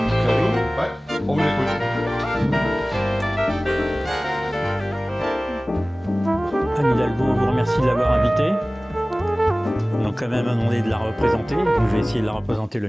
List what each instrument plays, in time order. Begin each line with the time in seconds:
0.05 upright bass A1
0.10 saxophone section A3 E4 G4 C5
0.28 saxophone section A3 E4 G4 C5
0.51 grand piano A#3 C4 F4 F#4, trumpet section D4 A#4 C5 F#5
0.56 saxophone section F#3 C4 F4 A#4
0.63 upright bass D2
1.09 grand piano A#3 D4 F4 A4, trumpet section F4 A#4 D5 F5
1.20 upright bass G1
1.39 saxophone section G3 D4 F4 A4
1.66 trumpet section F4 A#4 D5 G5
1.78 upright bass A#1, saxophone section G3 D4 F4 A#4
1.94 grand piano A#3 D4 F4 A4
2.06 saxophone section A#3 F4 G4 D5, trumpet section F4 A#4 D5 G5
2.24 saxophone section D4 G4 A#4 F5
2.34 upright bass C2, grand piano A#3 D4 E4 A4, trumpet section E4 A#4 D5 A5
2.52 saxophone section G3 D4 E4 A#4
2.62 grand piano A#3 D4 E4 A4
2.79 upright bass B1
2.91 upright bass G1, saxophone section A#3 E4 G4 C5, trumpet section E4 A#4 D5 A5
3.21 saxophone section A#3 E4 G4 D5
3.37 saxophone section D4 G4 A#4 E5
3.47 upright bass F1, grand piano A3 D4 D#4 G4, trumpet section D#4 A4 D5 G5
3.65 saxophone section D#3 A3 C4 G4
3.78 grand piano A3 D4 D#4 A4
3.94 upright bass C2
4.04 upright bass D2, saxophone section F3 A#3 D4 G#4, trumpet section D4 A#4 C5 F#5
4.23 saxophone section F#3 C4 F4 A#4
4.52 saxophone section G3 D4 F4 A4
4.62 upright bass G1, trumpet section F4 A#4 D5 G5
4.80 saxophone section F3 A#3 D4 G4
4.92 saxophone section G3 D4 F4 A#4
5.08 saxophone section A#3 E4 G4 C5
5.20 upright bass C2, grand piano A#3 D4 E4 A4, trumpet section E4 A#4 D5 A5
5.67 grand piano F2 A3 D4 D#4 G4
5.76 upright bass F2, saxophone section D3 D#3 A3 G4
6.04 upright bass G2, grand piano A3 C4 D4 D#4 G4
6.26 muted trumpet E4
6.32 upright bass D#2
6.38 muted trumpet F4
6.51 grand piano A3 C4 D4 D#4 G4, muted trumpet G4, muted upright bass stroke
6.61 upright bass D2
6.66 muted trumpet A4
6.72 upright bass C2
6.80 upright bass A1, muted trumpet A#4
6.90 upright bass C2, grand piano A3 C4 D4 D#4 G4, muted trumpet A4
7.09 muted trumpet C4
7.19 upright bass G1, grand piano A3 C4 D4 D#4 G4
7.23 muted trumpet D#4
7.36 muted trumpet G4
7.48 upright bass A1, muted trumpet A4
7.67 muted trumpet A#4
7.75 upright bass A#1
7.80 muted trumpet C5
7.96 muted trumpet D#5
8.05 upright bass C2, saxophone section A4
8.32 upright bass A1
8.49 muted upright bass stroke
8.62 upright bass C2
8.90 upright bass D2, muted trumpet A4
9.10 muted trumpet F4
9.19 upright bass F2, muted trumpet G#4
9.37 muted trumpet A4
9.47 upright bass G2, muted trumpet F4
9.64 grand piano A3 C4 D4 D#4 G4
9.75 upright bass A2
9.92 grand piano A3 C4 D4 D#4 G4
10.04 upright bass C3
10.32 upright bass A#2, saxophone section D3 G#3 C4 G4, grand piano G#3 C4 D4 F4 G4
10.61 upright bass G#2
10.89 upright bass F2
11.18 upright bass D2, grand piano G#3 C4 D4 F4 G4
11.22 muted trumpet A#4
11.37 muted trumpet F4
11.47 upright bass B1, saxophone section G#3 B3 F4
11.51 muted trumpet G#4
11.65 muted trumpet A#4
11.75 upright bass A#1, muted trumpet F4
11.92 grand piano B3 C#4 D4 F4 G#4
12.04 upright bass G#1
12.33 upright bass G1
12.49 grand piano C4 D4 D#4 G4 A4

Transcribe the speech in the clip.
C'est à vous Ouais On vous écoute. Anne Hidalgo vous remercie de l'avoir invitée. Donc quand même demandé de la représenter, donc je vais essayer de la représenter le